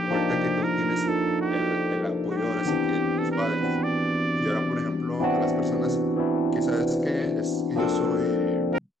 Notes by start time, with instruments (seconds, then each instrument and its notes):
Already playing: tine electric piano F3 A#3 D4 D#4 A4 A#4, muted trumpet G4
0.10 tine electric piano F3 A#3 D4 D#4 A5
0.63 muted trumpet A#4
1.06 tine electric piano F3 A#3 D4 D#4 A4, muted trumpet A4
1.41 muted trumpet G4
2.30 muted trumpet F#4
2.36 muted trumpet G4
2.65 tine electric piano D#3 B3 C4 D4 G4
2.71 tine electric piano E3
3.18 muted trumpet A4
3.32 muted trumpet B4
3.61 tine electric piano E3 B3 C4 D4 F#4
3.83 muted trumpet D5
5.20 tine electric piano E3 B3 C4 D4 F#4
6.16 tine electric piano E3 B3 C4 D4 E4
7.76 tine electric piano F3 A#3 C4 D4 A4
8.71 tine electric piano F3 A#3 C4 C#4 C5, muted trumpet A#4